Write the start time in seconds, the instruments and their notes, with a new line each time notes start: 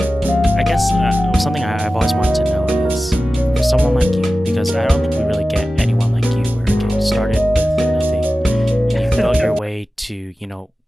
Already playing: upright bass C#2, nylon-string guitar C#3, grand piano F#4 G4 A#4 D#5, vibraphone C#5
0.02 shaker
0.22 nylon-string guitar F3 G#3 C4, kick, closed hi-hat, shaker
0.29 vibraphone F5
0.44 upright bass G#1, nylon-string guitar G#2, kick, closed hi-hat, shaker
0.66 cross-stick, closed hi-hat, shaker
0.72 vibraphone G5
0.89 nylon-string guitar F3 G#3 C4, closed hi-hat, shaker
1.11 closed hi-hat, shaker
1.17 vibraphone F#5
1.34 nylon-string guitar F#2 E3 A#3 D#4, upright bass F#2, kick, cross-stick, closed hi-hat, shaker
1.57 closed hi-hat, shaker
1.79 closed hi-hat, shaker
2.01 nylon-string guitar E3 A#3 D#4, grand piano D#4, vibraphone F#5, kick, cross-stick, closed hi-hat, shaker
2.17 grand piano F#4
2.23 upright bass C#2, nylon-string guitar C#3, vibraphone D#5, kick, closed hi-hat, shaker
2.46 vibraphone D#5, closed hi-hat, shaker
2.68 nylon-string guitar E3 A#3 D#4, grand piano F#4, cross-stick, closed hi-hat, shaker
2.85 grand piano A#4
2.90 closed hi-hat, shaker
3.12 upright bass B1, nylon-string guitar B2 D#3 A#3 C#4, kick, closed hi-hat, shaker
3.34 vibraphone C#5, closed hi-hat, shaker
3.56 vibraphone D#5, cross-stick, closed hi-hat, shaker
3.79 nylon-string guitar D#3 A#3 C#4, vibraphone B4, kick, closed hi-hat, shaker
4.01 upright bass F#2, nylon-string guitar F#2, kick, closed hi-hat, shaker
4.05 vibraphone A#4
4.24 cross-stick, closed hi-hat, shaker
4.46 nylon-string guitar D#3 A#3 C#4, closed hi-hat, shaker
4.67 grand piano A#4, closed hi-hat, shaker
4.73 vibraphone C#5
4.89 upright bass D#2, nylon-string guitar D#3 B3 C#4 G4, kick, cross-stick, closed hi-hat, shaker
5.12 closed hi-hat, shaker
5.16 vibraphone D#5
5.33 closed hi-hat
5.56 nylon-string guitar C#4 G4, kick, cross-stick, closed hi-hat, shaker
5.78 upright bass A#1, nylon-string guitar A#2, kick, closed hi-hat, shaker
6.01 closed hi-hat, shaker
6.23 nylon-string guitar B3 C#4 G4, grand piano B4, cross-stick, closed hi-hat, shaker
6.45 closed hi-hat, shaker
6.67 upright bass G#1, nylon-string guitar G#3 B3 F#4 A#4, kick, closed hi-hat, shaker
6.90 vibraphone C#5, closed hi-hat, shaker
7.12 nylon-string guitar B3 F#4 A#4, cross-stick, closed hi-hat
7.33 vibraphone D#5, kick, closed hi-hat, shaker
7.55 upright bass D#2, nylon-string guitar D#3, kick, closed hi-hat, shaker
7.77 nylon-string guitar B3 F#4 A#4, cross-stick, closed hi-hat, shaker
8.00 grand piano F#4, closed hi-hat, shaker
8.23 vibraphone C#5, closed hi-hat, shaker
8.45 upright bass A#1, nylon-string guitar A#2 G#3 C#4 E4, vibraphone C#5, kick, cross-stick, closed hi-hat, shaker
8.67 vibraphone B4, closed hi-hat, shaker
8.90 vibraphone C#5, closed hi-hat
9.12 nylon-string guitar A#3 C#4 G4, kick, cross-stick, closed hi-hat, shaker
9.17 vibraphone D#5
9.34 upright bass D#2, nylon-string guitar D#3, kick, closed hi-hat, shaker